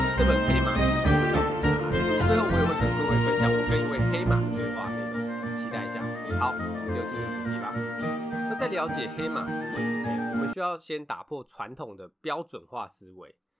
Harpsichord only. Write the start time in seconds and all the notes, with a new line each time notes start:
Already playing: C3 C4 D#4
0.17 C3 A3 D#4
0.46 C3
0.75 C3
1.04 D3 A#3 D4 F4
1.34 D3
1.63 D3
1.92 F2 A3 D#4 F4
2.21 F2
2.79 A#2
3.09 A#2
3.39 A#2
3.68 A#2 A#3 D4 F4
3.97 A#2
4.26 A#2
4.51 A#3 D4 F4
4.56 A#2
4.84 A#2
5.13 A#2
5.42 A#2
5.71 A#2
6.00 A#2
6.24 A3 D#4 F4
6.29 F2
6.58 F2
6.87 F2
7.12 A#3 D4 F4
7.16 A#2
7.45 A#2
7.73 A#2
7.98 A#3 D#4 G4
8.02 D#3
8.31 D#3
8.60 D#3
8.89 D#3
9.17 D#3
9.46 D#3
9.70 A#3 D4 G#4
9.75 A#2
10.04 A#2
10.32 A#2